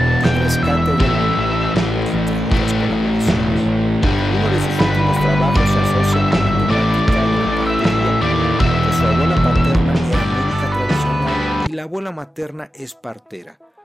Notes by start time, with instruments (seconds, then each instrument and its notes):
Already playing: picked electric bass E1, overdriven electric guitar E2 B2 E3, distorted electric guitar E2 B2 E3, lead electric guitar A5
0.24 picked electric bass E1, lead electric guitar G5, snare, crash
0.63 picked electric bass E1, lead electric guitar E5
0.98 picked electric bass A1, overdriven electric guitar A2 E3 A3, lead electric guitar E5, kick, crash
1.38 picked electric bass A1
1.74 picked electric bass A1, snare, crash
2.13 picked electric bass A1
2.51 picked electric bass A1, overdriven electric guitar A2 E3 A3, kick, crash
2.90 picked electric bass A1
3.27 picked electric bass E1, snare, crash
3.66 picked electric bass A1
4.03 picked electric bass G1, overdriven electric guitar G2 D3 G3, kick, crash
4.79 picked electric bass G1, lead electric guitar B4, snare, crash
5.17 picked electric bass G1, lead electric guitar B4
5.54 picked electric bass G1, overdriven electric guitar G2 D3 G3, lead electric guitar D5, kick, crash
5.94 picked electric bass G1
6.13 lead electric guitar E5
6.32 picked electric bass G#1, lead electric guitar E5, snare, crash
6.69 picked electric bass A1, overdriven electric guitar A2 E3 A3, lead electric guitar D5
7.08 picked electric bass A1, lead electric guitar D5, kick, crash
7.46 picked electric bass A1
7.67 lead electric guitar E5
7.84 picked electric bass A1, lead electric guitar E5, snare, crash
8.21 picked electric bass D#2, overdriven electric guitar A2 E3 A3, lead electric guitar D5
8.59 picked electric bass E1, overdriven electric guitar E2 B2 E3, lead electric guitar E5, kick, crash
8.99 picked electric bass E1
9.37 picked electric bass B1, kick
9.56 kick
9.75 picked electric bass E1, kick
9.95 snare
10.12 picked electric bass G1, overdriven electric guitar G2 D3 G3, clean electric guitar G3 B3 D4 A4, lead electric guitar D5, kick, open hi-hat
10.31 clean electric guitar B3 D4 A4
10.50 picked electric bass G1, overdriven electric guitar G2 D3, clean electric guitar G3 B3 D4 A4, open hi-hat
10.72 lead electric guitar B4
10.89 picked electric bass D2, overdriven electric guitar G2 D3, clean electric guitar G3 B3 D4 A4, snare, open hi-hat
11.26 overdriven electric guitar G2 D3 G3, clean electric guitar G3 B3 D4 A4, lead electric guitar B4, open hi-hat
11.45 clean electric guitar B3 D4 A4